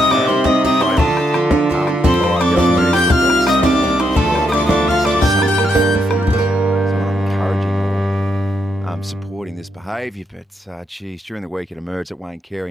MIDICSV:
0, 0, Header, 1, 7, 480
1, 0, Start_track
1, 0, Key_signature, -2, "minor"
1, 0, Tempo, 352941
1, 1337, Time_signature, 6, 3, 24, 8
1, 15670, End_track
2, 0, Start_track
2, 0, Title_t, "Tin whistle"
2, 0, Program_c, 0, 75
2, 0, Note_on_c, 0, 87, 124
2, 154, Note_on_c, 0, 86, 101
2, 174, Note_off_c, 0, 87, 0
2, 375, Note_on_c, 0, 84, 91
2, 395, Note_off_c, 0, 86, 0
2, 613, Note_on_c, 0, 87, 81
2, 634, Note_off_c, 0, 84, 0
2, 878, Note_off_c, 0, 87, 0
2, 887, Note_on_c, 0, 87, 96
2, 1114, Note_on_c, 0, 84, 86
2, 1134, Note_off_c, 0, 87, 0
2, 1329, Note_on_c, 0, 81, 90
2, 1349, Note_off_c, 0, 84, 0
2, 1882, Note_off_c, 0, 81, 0
2, 2792, Note_on_c, 0, 84, 93
2, 3216, Note_on_c, 0, 87, 66
2, 3237, Note_off_c, 0, 84, 0
2, 3280, Note_on_c, 0, 86, 103
2, 3300, Note_off_c, 0, 87, 0
2, 3503, Note_off_c, 0, 86, 0
2, 3510, Note_on_c, 0, 86, 94
2, 3780, Note_on_c, 0, 89, 101
2, 3800, Note_off_c, 0, 86, 0
2, 3999, Note_off_c, 0, 89, 0
2, 4008, Note_on_c, 0, 91, 113
2, 4239, Note_on_c, 0, 89, 127
2, 4260, Note_off_c, 0, 91, 0
2, 4717, Note_off_c, 0, 89, 0
2, 4726, Note_on_c, 0, 87, 104
2, 4931, Note_off_c, 0, 87, 0
2, 4950, Note_on_c, 0, 86, 98
2, 5449, Note_on_c, 0, 84, 99
2, 5469, Note_off_c, 0, 86, 0
2, 5667, Note_on_c, 0, 81, 111
2, 5687, Note_off_c, 0, 84, 0
2, 6093, Note_off_c, 0, 81, 0
2, 6101, Note_on_c, 0, 87, 60
2, 6157, Note_on_c, 0, 86, 95
2, 6177, Note_off_c, 0, 87, 0
2, 6326, Note_off_c, 0, 86, 0
2, 6336, Note_on_c, 0, 87, 73
2, 6382, Note_on_c, 0, 86, 94
2, 6403, Note_off_c, 0, 87, 0
2, 6642, Note_on_c, 0, 89, 101
2, 6662, Note_off_c, 0, 86, 0
2, 6872, Note_on_c, 0, 86, 91
2, 6893, Note_off_c, 0, 89, 0
2, 7101, Note_off_c, 0, 86, 0
2, 7109, Note_on_c, 0, 91, 99
2, 7380, Note_on_c, 0, 93, 66
2, 7401, Note_off_c, 0, 91, 0
2, 7440, Note_on_c, 0, 91, 101
2, 7461, Note_off_c, 0, 93, 0
2, 7679, Note_on_c, 0, 89, 59
2, 7700, Note_off_c, 0, 91, 0
2, 7744, Note_on_c, 0, 91, 88
2, 7765, Note_off_c, 0, 89, 0
2, 8084, Note_off_c, 0, 91, 0
2, 15670, End_track
3, 0, Start_track
3, 0, Title_t, "Fiddle"
3, 0, Program_c, 1, 110
3, 0, Note_on_c, 1, 75, 99
3, 338, Note_on_c, 1, 70, 53
3, 359, Note_off_c, 1, 75, 0
3, 382, Note_on_c, 1, 72, 92
3, 402, Note_off_c, 1, 70, 0
3, 622, Note_on_c, 1, 75, 82
3, 642, Note_off_c, 1, 72, 0
3, 867, Note_off_c, 1, 75, 0
3, 875, Note_on_c, 1, 75, 80
3, 1109, Note_on_c, 1, 72, 82
3, 1129, Note_off_c, 1, 75, 0
3, 1240, Note_on_c, 1, 70, 48
3, 1260, Note_off_c, 1, 72, 0
3, 1337, Note_on_c, 1, 69, 77
3, 1357, Note_off_c, 1, 70, 0
3, 1886, Note_off_c, 1, 69, 0
3, 2779, Note_on_c, 1, 72, 96
3, 3274, Note_on_c, 1, 74, 96
3, 3294, Note_off_c, 1, 72, 0
3, 3482, Note_off_c, 1, 74, 0
3, 3490, Note_on_c, 1, 74, 85
3, 3657, Note_off_c, 1, 74, 0
3, 3669, Note_on_c, 1, 74, 76
3, 3829, Note_off_c, 1, 74, 0
3, 3837, Note_on_c, 1, 74, 93
3, 3989, Note_on_c, 1, 79, 106
3, 4010, Note_off_c, 1, 74, 0
3, 4217, Note_on_c, 1, 77, 104
3, 4237, Note_off_c, 1, 79, 0
3, 4709, Note_on_c, 1, 75, 94
3, 4729, Note_off_c, 1, 77, 0
3, 4953, Note_on_c, 1, 74, 86
3, 4974, Note_off_c, 1, 75, 0
3, 5433, Note_off_c, 1, 74, 0
3, 5442, Note_on_c, 1, 72, 80
3, 5655, Note_on_c, 1, 69, 89
3, 5676, Note_off_c, 1, 72, 0
3, 6150, Note_off_c, 1, 69, 0
3, 6155, Note_on_c, 1, 74, 88
3, 6366, Note_off_c, 1, 74, 0
3, 6383, Note_on_c, 1, 74, 82
3, 6626, Note_off_c, 1, 74, 0
3, 6642, Note_on_c, 1, 77, 81
3, 6855, Note_off_c, 1, 77, 0
3, 6863, Note_on_c, 1, 74, 81
3, 7095, Note_on_c, 1, 79, 90
3, 7116, Note_off_c, 1, 74, 0
3, 7425, Note_off_c, 1, 79, 0
3, 7433, Note_on_c, 1, 79, 93
3, 7720, Note_off_c, 1, 79, 0
3, 7727, Note_on_c, 1, 79, 66
3, 8051, Note_off_c, 1, 79, 0
3, 15670, End_track
4, 0, Start_track
4, 0, Title_t, "Bouzouki"
4, 0, Program_c, 2, 25
4, 0, Note_on_c, 2, 63, 101
4, 152, Note_off_c, 2, 63, 0
4, 172, Note_on_c, 2, 62, 96
4, 387, Note_on_c, 2, 60, 74
4, 400, Note_off_c, 2, 62, 0
4, 602, Note_on_c, 2, 63, 89
4, 622, Note_off_c, 2, 60, 0
4, 853, Note_off_c, 2, 63, 0
4, 878, Note_on_c, 2, 63, 93
4, 1091, Note_off_c, 2, 63, 0
4, 1095, Note_on_c, 2, 60, 85
4, 1310, Note_off_c, 2, 60, 0
4, 1315, Note_on_c, 2, 57, 87
4, 1836, Note_off_c, 2, 57, 0
4, 2780, Note_on_c, 2, 60, 106
4, 3236, Note_off_c, 2, 60, 0
4, 3274, Note_on_c, 2, 62, 88
4, 3497, Note_off_c, 2, 62, 0
4, 3513, Note_on_c, 2, 62, 78
4, 3964, Note_off_c, 2, 62, 0
4, 3990, Note_on_c, 2, 67, 104
4, 4116, Note_off_c, 2, 67, 0
4, 4132, Note_on_c, 2, 67, 74
4, 4215, Note_off_c, 2, 67, 0
4, 4220, Note_on_c, 2, 65, 98
4, 4717, Note_off_c, 2, 65, 0
4, 4722, Note_on_c, 2, 63, 90
4, 4936, Note_off_c, 2, 63, 0
4, 4941, Note_on_c, 2, 62, 94
4, 5433, Note_on_c, 2, 60, 84
4, 5447, Note_off_c, 2, 62, 0
4, 5658, Note_off_c, 2, 60, 0
4, 5664, Note_on_c, 2, 57, 93
4, 6120, Note_off_c, 2, 57, 0
4, 6166, Note_on_c, 2, 62, 84
4, 6372, Note_off_c, 2, 62, 0
4, 6397, Note_on_c, 2, 62, 89
4, 6634, Note_off_c, 2, 62, 0
4, 6671, Note_on_c, 2, 65, 85
4, 6871, Note_off_c, 2, 65, 0
4, 6889, Note_on_c, 2, 62, 87
4, 7098, Note_off_c, 2, 62, 0
4, 7103, Note_on_c, 2, 67, 94
4, 7418, Note_off_c, 2, 67, 0
4, 7453, Note_on_c, 2, 67, 96
4, 7731, Note_off_c, 2, 67, 0
4, 7761, Note_on_c, 2, 67, 83
4, 8069, Note_off_c, 2, 67, 0
4, 15670, End_track
5, 0, Start_track
5, 0, Title_t, "Steel-string acoustic guitar"
5, 0, Program_c, 3, 25
5, 0, Note_on_c, 3, 48, 73
5, 0, Note_on_c, 3, 55, 76
5, 0, Note_on_c, 3, 60, 85
5, 0, Note_on_c, 3, 63, 94
5, 149, Note_on_c, 3, 67, 56
5, 156, Note_off_c, 3, 63, 0
5, 159, Note_off_c, 3, 48, 0
5, 163, Note_off_c, 3, 55, 0
5, 163, Note_off_c, 3, 60, 0
5, 172, Note_on_c, 3, 63, 52
5, 176, Note_on_c, 3, 60, 44
5, 381, Note_off_c, 3, 60, 0
5, 382, Note_off_c, 3, 67, 0
5, 386, Note_off_c, 3, 63, 0
5, 386, Note_on_c, 3, 55, 61
5, 398, Note_on_c, 3, 60, 65
5, 403, Note_on_c, 3, 63, 71
5, 416, Note_on_c, 3, 67, 73
5, 608, Note_off_c, 3, 67, 0
5, 614, Note_off_c, 3, 63, 0
5, 615, Note_off_c, 3, 55, 0
5, 615, Note_off_c, 3, 60, 0
5, 625, Note_on_c, 3, 67, 72
5, 630, Note_on_c, 3, 63, 80
5, 631, Note_on_c, 3, 60, 75
5, 638, Note_on_c, 3, 55, 73
5, 639, Note_on_c, 3, 48, 63
5, 866, Note_off_c, 3, 55, 0
5, 873, Note_off_c, 3, 60, 0
5, 882, Note_on_c, 3, 55, 67
5, 883, Note_off_c, 3, 67, 0
5, 886, Note_off_c, 3, 63, 0
5, 889, Note_on_c, 3, 60, 68
5, 891, Note_off_c, 3, 48, 0
5, 904, Note_on_c, 3, 63, 80
5, 904, Note_on_c, 3, 67, 67
5, 1101, Note_off_c, 3, 67, 0
5, 1109, Note_off_c, 3, 55, 0
5, 1113, Note_off_c, 3, 60, 0
5, 1114, Note_off_c, 3, 63, 0
5, 1118, Note_on_c, 3, 67, 69
5, 1130, Note_on_c, 3, 63, 52
5, 1144, Note_on_c, 3, 60, 47
5, 1340, Note_on_c, 3, 50, 67
5, 1341, Note_off_c, 3, 67, 0
5, 1343, Note_off_c, 3, 60, 0
5, 1346, Note_on_c, 3, 53, 70
5, 1348, Note_off_c, 3, 63, 0
5, 1349, Note_on_c, 3, 62, 78
5, 1356, Note_on_c, 3, 65, 81
5, 1356, Note_on_c, 3, 69, 82
5, 1592, Note_off_c, 3, 69, 0
5, 1601, Note_off_c, 3, 50, 0
5, 1605, Note_off_c, 3, 53, 0
5, 1606, Note_off_c, 3, 62, 0
5, 1608, Note_on_c, 3, 69, 61
5, 1609, Note_off_c, 3, 65, 0
5, 1623, Note_on_c, 3, 65, 48
5, 1635, Note_on_c, 3, 62, 44
5, 1817, Note_off_c, 3, 62, 0
5, 1818, Note_off_c, 3, 65, 0
5, 1818, Note_on_c, 3, 53, 60
5, 1827, Note_off_c, 3, 69, 0
5, 1833, Note_on_c, 3, 62, 70
5, 1834, Note_on_c, 3, 65, 68
5, 1843, Note_on_c, 3, 69, 71
5, 2038, Note_off_c, 3, 69, 0
5, 2045, Note_off_c, 3, 65, 0
5, 2052, Note_off_c, 3, 53, 0
5, 2054, Note_on_c, 3, 69, 94
5, 2056, Note_off_c, 3, 62, 0
5, 2061, Note_on_c, 3, 65, 78
5, 2068, Note_on_c, 3, 53, 68
5, 2072, Note_on_c, 3, 62, 72
5, 2076, Note_on_c, 3, 50, 60
5, 2289, Note_off_c, 3, 53, 0
5, 2301, Note_off_c, 3, 62, 0
5, 2305, Note_off_c, 3, 65, 0
5, 2306, Note_on_c, 3, 53, 66
5, 2318, Note_on_c, 3, 62, 76
5, 2319, Note_off_c, 3, 69, 0
5, 2322, Note_on_c, 3, 65, 80
5, 2330, Note_off_c, 3, 50, 0
5, 2338, Note_on_c, 3, 69, 91
5, 2531, Note_off_c, 3, 69, 0
5, 2542, Note_off_c, 3, 53, 0
5, 2543, Note_off_c, 3, 65, 0
5, 2547, Note_on_c, 3, 69, 67
5, 2548, Note_off_c, 3, 62, 0
5, 2560, Note_on_c, 3, 65, 59
5, 2574, Note_on_c, 3, 62, 56
5, 2767, Note_off_c, 3, 62, 0
5, 2770, Note_off_c, 3, 65, 0
5, 2770, Note_on_c, 3, 53, 64
5, 2773, Note_off_c, 3, 69, 0
5, 2773, Note_on_c, 3, 60, 74
5, 2786, Note_on_c, 3, 65, 85
5, 2789, Note_on_c, 3, 69, 83
5, 3009, Note_off_c, 3, 69, 0
5, 3023, Note_off_c, 3, 65, 0
5, 3025, Note_on_c, 3, 69, 49
5, 3037, Note_off_c, 3, 53, 0
5, 3039, Note_off_c, 3, 60, 0
5, 3039, Note_on_c, 3, 65, 50
5, 3054, Note_on_c, 3, 60, 41
5, 3245, Note_off_c, 3, 60, 0
5, 3255, Note_on_c, 3, 53, 59
5, 3256, Note_off_c, 3, 65, 0
5, 3262, Note_off_c, 3, 69, 0
5, 3262, Note_on_c, 3, 60, 64
5, 3272, Note_on_c, 3, 65, 61
5, 3281, Note_on_c, 3, 69, 70
5, 3464, Note_off_c, 3, 69, 0
5, 3471, Note_off_c, 3, 65, 0
5, 3476, Note_off_c, 3, 60, 0
5, 3480, Note_on_c, 3, 69, 73
5, 3486, Note_off_c, 3, 53, 0
5, 3488, Note_on_c, 3, 65, 75
5, 3493, Note_on_c, 3, 60, 69
5, 3503, Note_on_c, 3, 53, 61
5, 3728, Note_off_c, 3, 53, 0
5, 3736, Note_off_c, 3, 60, 0
5, 3744, Note_on_c, 3, 53, 73
5, 3746, Note_off_c, 3, 65, 0
5, 3753, Note_off_c, 3, 69, 0
5, 3753, Note_on_c, 3, 60, 61
5, 3763, Note_on_c, 3, 65, 76
5, 3770, Note_on_c, 3, 69, 81
5, 3968, Note_off_c, 3, 69, 0
5, 3982, Note_off_c, 3, 53, 0
5, 3984, Note_off_c, 3, 65, 0
5, 3984, Note_on_c, 3, 69, 57
5, 3986, Note_off_c, 3, 60, 0
5, 4000, Note_on_c, 3, 65, 55
5, 4013, Note_on_c, 3, 60, 44
5, 4212, Note_off_c, 3, 60, 0
5, 4213, Note_on_c, 3, 48, 83
5, 4216, Note_off_c, 3, 69, 0
5, 4221, Note_on_c, 3, 55, 70
5, 4224, Note_off_c, 3, 65, 0
5, 4228, Note_on_c, 3, 60, 72
5, 4233, Note_on_c, 3, 63, 82
5, 4234, Note_on_c, 3, 67, 90
5, 4464, Note_off_c, 3, 67, 0
5, 4476, Note_off_c, 3, 63, 0
5, 4479, Note_off_c, 3, 48, 0
5, 4481, Note_on_c, 3, 67, 57
5, 4484, Note_off_c, 3, 55, 0
5, 4487, Note_off_c, 3, 60, 0
5, 4492, Note_on_c, 3, 63, 53
5, 4506, Note_on_c, 3, 60, 44
5, 4697, Note_off_c, 3, 60, 0
5, 4702, Note_on_c, 3, 55, 58
5, 4710, Note_off_c, 3, 63, 0
5, 4710, Note_off_c, 3, 67, 0
5, 4714, Note_on_c, 3, 60, 63
5, 4726, Note_on_c, 3, 63, 68
5, 4737, Note_on_c, 3, 67, 66
5, 4917, Note_off_c, 3, 67, 0
5, 4921, Note_off_c, 3, 63, 0
5, 4930, Note_off_c, 3, 60, 0
5, 4932, Note_off_c, 3, 55, 0
5, 4933, Note_on_c, 3, 67, 88
5, 4938, Note_on_c, 3, 63, 89
5, 4946, Note_on_c, 3, 60, 73
5, 4949, Note_on_c, 3, 55, 67
5, 4952, Note_on_c, 3, 48, 75
5, 5183, Note_off_c, 3, 55, 0
5, 5195, Note_off_c, 3, 60, 0
5, 5199, Note_on_c, 3, 55, 58
5, 5200, Note_off_c, 3, 67, 0
5, 5202, Note_off_c, 3, 63, 0
5, 5209, Note_off_c, 3, 48, 0
5, 5212, Note_on_c, 3, 60, 68
5, 5218, Note_on_c, 3, 63, 72
5, 5224, Note_on_c, 3, 67, 67
5, 5409, Note_off_c, 3, 67, 0
5, 5423, Note_off_c, 3, 63, 0
5, 5426, Note_on_c, 3, 67, 61
5, 5430, Note_off_c, 3, 55, 0
5, 5436, Note_off_c, 3, 60, 0
5, 5440, Note_on_c, 3, 63, 54
5, 5456, Note_on_c, 3, 60, 51
5, 5657, Note_off_c, 3, 67, 0
5, 5660, Note_off_c, 3, 60, 0
5, 5660, Note_on_c, 3, 50, 82
5, 5664, Note_off_c, 3, 63, 0
5, 5664, Note_on_c, 3, 53, 83
5, 5666, Note_on_c, 3, 62, 75
5, 5674, Note_on_c, 3, 65, 73
5, 5679, Note_on_c, 3, 69, 88
5, 5898, Note_off_c, 3, 69, 0
5, 5914, Note_on_c, 3, 69, 58
5, 5915, Note_off_c, 3, 65, 0
5, 5923, Note_off_c, 3, 50, 0
5, 5926, Note_off_c, 3, 53, 0
5, 5926, Note_off_c, 3, 62, 0
5, 5931, Note_on_c, 3, 65, 48
5, 5949, Note_on_c, 3, 62, 40
5, 6137, Note_off_c, 3, 62, 0
5, 6145, Note_on_c, 3, 53, 60
5, 6146, Note_off_c, 3, 65, 0
5, 6147, Note_off_c, 3, 69, 0
5, 6154, Note_on_c, 3, 62, 65
5, 6162, Note_on_c, 3, 65, 63
5, 6168, Note_on_c, 3, 69, 70
5, 6362, Note_off_c, 3, 69, 0
5, 6369, Note_off_c, 3, 65, 0
5, 6375, Note_off_c, 3, 62, 0
5, 6377, Note_off_c, 3, 53, 0
5, 6378, Note_on_c, 3, 69, 72
5, 6386, Note_on_c, 3, 65, 76
5, 6391, Note_on_c, 3, 62, 84
5, 6395, Note_on_c, 3, 53, 71
5, 6400, Note_on_c, 3, 50, 63
5, 6618, Note_off_c, 3, 53, 0
5, 6633, Note_off_c, 3, 62, 0
5, 6634, Note_on_c, 3, 53, 62
5, 6640, Note_off_c, 3, 65, 0
5, 6643, Note_off_c, 3, 69, 0
5, 6649, Note_on_c, 3, 62, 67
5, 6653, Note_off_c, 3, 50, 0
5, 6656, Note_on_c, 3, 65, 68
5, 6664, Note_on_c, 3, 69, 66
5, 6849, Note_off_c, 3, 69, 0
5, 6866, Note_on_c, 3, 69, 55
5, 6867, Note_off_c, 3, 53, 0
5, 6869, Note_off_c, 3, 65, 0
5, 6875, Note_off_c, 3, 62, 0
5, 6885, Note_on_c, 3, 65, 49
5, 6898, Note_on_c, 3, 62, 46
5, 7080, Note_off_c, 3, 62, 0
5, 7083, Note_on_c, 3, 50, 75
5, 7084, Note_on_c, 3, 43, 77
5, 7091, Note_off_c, 3, 65, 0
5, 7093, Note_on_c, 3, 55, 86
5, 7096, Note_on_c, 3, 58, 81
5, 7096, Note_on_c, 3, 62, 78
5, 7098, Note_off_c, 3, 69, 0
5, 7106, Note_on_c, 3, 70, 90
5, 7339, Note_off_c, 3, 70, 0
5, 7351, Note_off_c, 3, 62, 0
5, 7355, Note_off_c, 3, 50, 0
5, 7356, Note_off_c, 3, 43, 0
5, 7356, Note_on_c, 3, 70, 52
5, 7360, Note_off_c, 3, 55, 0
5, 7361, Note_off_c, 3, 58, 0
5, 7368, Note_on_c, 3, 62, 53
5, 7375, Note_on_c, 3, 58, 43
5, 7382, Note_on_c, 3, 55, 41
5, 7563, Note_off_c, 3, 55, 0
5, 7576, Note_off_c, 3, 58, 0
5, 7580, Note_on_c, 3, 55, 52
5, 7581, Note_off_c, 3, 62, 0
5, 7588, Note_off_c, 3, 70, 0
5, 7592, Note_on_c, 3, 58, 55
5, 7598, Note_on_c, 3, 62, 59
5, 7609, Note_on_c, 3, 70, 66
5, 7799, Note_off_c, 3, 70, 0
5, 7803, Note_off_c, 3, 62, 0
5, 7805, Note_off_c, 3, 58, 0
5, 7809, Note_off_c, 3, 55, 0
5, 7815, Note_on_c, 3, 70, 85
5, 7819, Note_on_c, 3, 62, 76
5, 7821, Note_on_c, 3, 58, 73
5, 7825, Note_on_c, 3, 55, 65
5, 7829, Note_on_c, 3, 50, 59
5, 7840, Note_on_c, 3, 43, 63
5, 8059, Note_off_c, 3, 55, 0
5, 8070, Note_off_c, 3, 58, 0
5, 8075, Note_off_c, 3, 62, 0
5, 8075, Note_on_c, 3, 55, 61
5, 8081, Note_off_c, 3, 70, 0
5, 8086, Note_on_c, 3, 58, 66
5, 8088, Note_off_c, 3, 50, 0
5, 8091, Note_on_c, 3, 62, 71
5, 8093, Note_off_c, 3, 43, 0
5, 8105, Note_on_c, 3, 70, 65
5, 8279, Note_off_c, 3, 70, 0
5, 8289, Note_off_c, 3, 62, 0
5, 8296, Note_on_c, 3, 70, 59
5, 8305, Note_on_c, 3, 62, 54
5, 8306, Note_off_c, 3, 58, 0
5, 8308, Note_off_c, 3, 55, 0
5, 8323, Note_on_c, 3, 58, 58
5, 8329, Note_on_c, 3, 55, 55
5, 8466, Note_on_c, 3, 43, 63
5, 8525, Note_on_c, 3, 50, 85
5, 8533, Note_off_c, 3, 70, 0
5, 8537, Note_off_c, 3, 62, 0
5, 8546, Note_off_c, 3, 58, 0
5, 8549, Note_off_c, 3, 55, 0
5, 8573, Note_on_c, 3, 55, 85
5, 8609, Note_on_c, 3, 58, 85
5, 8654, Note_on_c, 3, 62, 69
5, 8683, Note_on_c, 3, 70, 81
5, 13421, Note_off_c, 3, 43, 0
5, 13451, Note_off_c, 3, 50, 0
5, 13474, Note_off_c, 3, 55, 0
5, 13492, Note_off_c, 3, 58, 0
5, 13515, Note_off_c, 3, 62, 0
5, 13529, Note_off_c, 3, 70, 0
5, 15670, End_track
6, 0, Start_track
6, 0, Title_t, "Cello"
6, 0, Program_c, 4, 42
6, 0, Note_on_c, 4, 48, 108
6, 1347, Note_on_c, 4, 50, 96
6, 1367, Note_off_c, 4, 48, 0
6, 2784, Note_on_c, 4, 41, 87
6, 2804, Note_off_c, 4, 50, 0
6, 4217, Note_on_c, 4, 36, 94
6, 4238, Note_off_c, 4, 41, 0
6, 5661, Note_on_c, 4, 38, 102
6, 5681, Note_off_c, 4, 36, 0
6, 7102, Note_on_c, 4, 43, 99
6, 7123, Note_off_c, 4, 38, 0
6, 8513, Note_off_c, 4, 43, 0
6, 8539, Note_on_c, 4, 43, 119
6, 12451, Note_off_c, 4, 43, 0
6, 15670, End_track
7, 0, Start_track
7, 0, Title_t, "Bodhran"
7, 152, Note_on_c, 9, 64, 73
7, 288, Note_off_c, 9, 64, 0
7, 613, Note_on_c, 9, 64, 88
7, 749, Note_off_c, 9, 64, 0
7, 873, Note_on_c, 9, 64, 32
7, 1009, Note_off_c, 9, 64, 0
7, 1102, Note_on_c, 9, 64, 62
7, 1238, Note_off_c, 9, 64, 0
7, 1329, Note_on_c, 9, 64, 83
7, 1465, Note_off_c, 9, 64, 0
7, 1591, Note_on_c, 9, 64, 68
7, 1727, Note_off_c, 9, 64, 0
7, 1826, Note_on_c, 9, 64, 83
7, 1962, Note_off_c, 9, 64, 0
7, 2050, Note_on_c, 9, 64, 96
7, 2186, Note_off_c, 9, 64, 0
7, 2321, Note_on_c, 9, 64, 31
7, 2457, Note_off_c, 9, 64, 0
7, 2545, Note_on_c, 9, 64, 59
7, 2681, Note_off_c, 9, 64, 0
7, 2776, Note_on_c, 9, 64, 88
7, 2912, Note_off_c, 9, 64, 0
7, 3043, Note_on_c, 9, 64, 66
7, 3179, Note_off_c, 9, 64, 0
7, 3276, Note_on_c, 9, 64, 80
7, 3412, Note_off_c, 9, 64, 0
7, 3498, Note_on_c, 9, 64, 87
7, 3634, Note_off_c, 9, 64, 0
7, 3770, Note_on_c, 9, 64, 30
7, 3906, Note_off_c, 9, 64, 0
7, 3987, Note_on_c, 9, 64, 82
7, 4123, Note_off_c, 9, 64, 0
7, 4218, Note_on_c, 9, 64, 99
7, 4354, Note_off_c, 9, 64, 0
7, 4485, Note_on_c, 9, 64, 69
7, 4621, Note_off_c, 9, 64, 0
7, 4716, Note_on_c, 9, 64, 80
7, 4852, Note_off_c, 9, 64, 0
7, 4939, Note_on_c, 9, 64, 89
7, 5075, Note_off_c, 9, 64, 0
7, 5207, Note_on_c, 9, 64, 30
7, 5343, Note_off_c, 9, 64, 0
7, 5438, Note_on_c, 9, 64, 62
7, 5574, Note_off_c, 9, 64, 0
7, 5660, Note_on_c, 9, 64, 82
7, 5796, Note_off_c, 9, 64, 0
7, 5920, Note_on_c, 9, 64, 65
7, 6056, Note_off_c, 9, 64, 0
7, 6149, Note_on_c, 9, 64, 76
7, 6285, Note_off_c, 9, 64, 0
7, 6380, Note_on_c, 9, 64, 86
7, 6516, Note_off_c, 9, 64, 0
7, 6643, Note_on_c, 9, 64, 30
7, 6779, Note_off_c, 9, 64, 0
7, 6868, Note_on_c, 9, 64, 60
7, 7004, Note_off_c, 9, 64, 0
7, 7101, Note_on_c, 9, 64, 84
7, 7237, Note_off_c, 9, 64, 0
7, 7369, Note_on_c, 9, 64, 69
7, 7505, Note_off_c, 9, 64, 0
7, 7593, Note_on_c, 9, 64, 75
7, 7729, Note_off_c, 9, 64, 0
7, 7825, Note_on_c, 9, 64, 81
7, 7961, Note_off_c, 9, 64, 0
7, 8082, Note_on_c, 9, 64, 28
7, 8218, Note_off_c, 9, 64, 0
7, 8305, Note_on_c, 9, 64, 77
7, 8441, Note_off_c, 9, 64, 0
7, 8534, Note_on_c, 9, 64, 83
7, 8670, Note_off_c, 9, 64, 0
7, 15670, End_track
0, 0, End_of_file